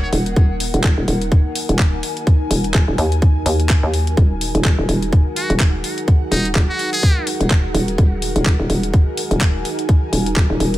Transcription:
Already playing: fm bass D#1, ambient pad D#4 A#4 F#5, analog synth pad D#4 F#4 A#4, downlifter
0.02 muted trumpet C#5
0.13 fm bass D#1, open hi-hat
0.26 closed hi-hat
0.36 fm bass D#1, kick, closed hi-hat
0.60 open hi-hat
0.74 fm bass D#1, closed hi-hat
0.84 fm bass D#1, kick, clap, closed hi-hat
0.98 fm bass D#1
1.08 fm bass D#1, ambient pad G#5, open hi-hat
1.22 closed hi-hat
1.32 kick, closed hi-hat
1.55 open hi-hat
1.69 fm bass D#1, closed hi-hat
1.79 kick, clap, closed hi-hat
2.03 open hi-hat
2.17 closed hi-hat
2.27 kick, closed hi-hat
2.51 fm bass D#1, open hi-hat
2.64 closed hi-hat
2.74 fm bass D#1, kick, clap, closed hi-hat
2.88 fm bass D#1
2.98 fm bass D#2, open hi-hat
3.12 closed hi-hat
3.22 kick, closed hi-hat
3.46 fm bass D#2, open hi-hat
3.60 closed hi-hat
3.69 kick, clap, closed hi-hat
3.83 fm bass D#2
3.94 open hi-hat
4.07 closed hi-hat
4.17 fm bass D#1, analog synth pad G#4, kick, closed hi-hat
4.41 open hi-hat
4.55 fm bass D#1, closed hi-hat
4.64 fm bass D#1, kick, clap, closed hi-hat
4.79 fm bass D#1
4.89 fm bass D#1, ambient pad F#5, open hi-hat
5.02 closed hi-hat
5.13 kick, closed hi-hat
5.36 muted trumpet F#4, open hi-hat
5.50 fm bass D#1, closed hi-hat
5.60 kick, clap, closed hi-hat
5.84 open hi-hat
5.98 closed hi-hat
6.08 kick, closed hi-hat
6.32 fm bass D#1, muted trumpet D#4, open hi-hat
6.45 closed hi-hat
6.55 fm bass D#1, kick, clap, closed hi-hat
6.69 muted trumpet F#4
6.79 open hi-hat
6.93 muted trumpet G#4, closed hi-hat
7.03 kick, closed hi-hat
7.27 open hi-hat
7.41 fm bass D#1, closed hi-hat
7.50 kick, clap, closed hi-hat
7.74 fm bass D#1, open hi-hat
7.88 closed hi-hat
7.98 fm bass D#1, kick, closed hi-hat
8.22 open hi-hat
8.36 fm bass D#1, closed hi-hat
8.46 fm bass D#1, kick, clap, closed hi-hat
8.60 fm bass D#1
8.70 fm bass D#1, ambient pad G#5, open hi-hat
8.83 closed hi-hat
8.94 kick, closed hi-hat
9.17 open hi-hat
9.31 fm bass D#1, closed hi-hat
9.41 kick, clap, closed hi-hat
9.65 open hi-hat
9.79 closed hi-hat
9.89 kick, closed hi-hat
10.13 fm bass D#1, open hi-hat
10.26 closed hi-hat
10.36 fm bass D#1, kick, clap, closed hi-hat
10.50 fm bass D#1
10.60 fm bass D#1, open hi-hat
10.74 closed hi-hat

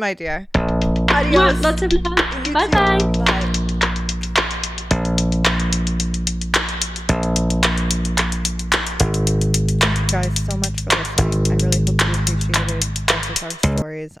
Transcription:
0.54 slap bass A#1, closed hi-hat
0.69 closed hi-hat
0.82 closed hi-hat
0.96 closed hi-hat
1.09 clap, closed hi-hat
1.23 closed hi-hat
1.36 closed hi-hat
1.50 closed hi-hat
1.63 closed hi-hat
1.78 closed hi-hat
1.91 closed hi-hat
2.05 closed hi-hat
2.18 clap, closed hi-hat
2.32 closed hi-hat
2.45 closed hi-hat
2.59 closed hi-hat
2.72 slap bass A#1, closed hi-hat
2.87 closed hi-hat
3.00 closed hi-hat
3.14 closed hi-hat
3.27 clap, closed hi-hat
3.41 closed hi-hat
3.54 closed hi-hat
3.69 closed hi-hat
3.82 clap, closed hi-hat
3.96 closed hi-hat
4.09 closed hi-hat
4.23 closed hi-hat
4.36 clap, closed hi-hat
4.51 closed hi-hat
4.63 closed hi-hat
4.78 closed hi-hat
4.91 slap bass A#1, closed hi-hat
5.05 closed hi-hat
5.18 closed hi-hat
5.32 closed hi-hat
5.45 clap, closed hi-hat
5.60 closed hi-hat
5.73 closed hi-hat
5.87 closed hi-hat
6.00 closed hi-hat
6.14 closed hi-hat
6.27 closed hi-hat
6.41 closed hi-hat
6.54 clap, closed hi-hat
6.69 closed hi-hat
6.82 closed hi-hat
6.96 closed hi-hat
7.09 slap bass A#1, closed hi-hat
7.23 closed hi-hat
7.36 closed hi-hat
7.50 closed hi-hat
7.63 clap, closed hi-hat
7.78 closed hi-hat
7.91 closed hi-hat
8.05 closed hi-hat
8.18 clap, closed hi-hat
8.32 closed hi-hat
8.45 closed hi-hat
8.59 closed hi-hat
8.72 clap, closed hi-hat
8.87 closed hi-hat
9.00 slap bass G#1, closed hi-hat
9.14 closed hi-hat
9.27 closed hi-hat
9.41 closed hi-hat
9.54 closed hi-hat
9.69 closed hi-hat
9.82 clap, closed hi-hat
9.96 closed hi-hat
10.09 closed hi-hat
10.23 closed hi-hat
10.36 closed hi-hat
10.51 closed hi-hat
10.64 closed hi-hat
10.78 closed hi-hat
10.91 clap, closed hi-hat
11.05 closed hi-hat
11.18 slap bass G#1, closed hi-hat
11.32 closed hi-hat
11.45 closed hi-hat
11.59 closed hi-hat
11.72 closed hi-hat
11.87 closed hi-hat
12.00 clap, closed hi-hat
12.14 closed hi-hat
12.27 closed hi-hat
12.41 closed hi-hat
12.54 clap, closed hi-hat
12.69 closed hi-hat
12.82 closed hi-hat
12.96 closed hi-hat
13.09 clap, closed hi-hat
13.23 closed hi-hat
13.36 closed hi-hat
13.50 closed hi-hat
13.63 slap bass C#2, closed hi-hat
13.78 closed hi-hat

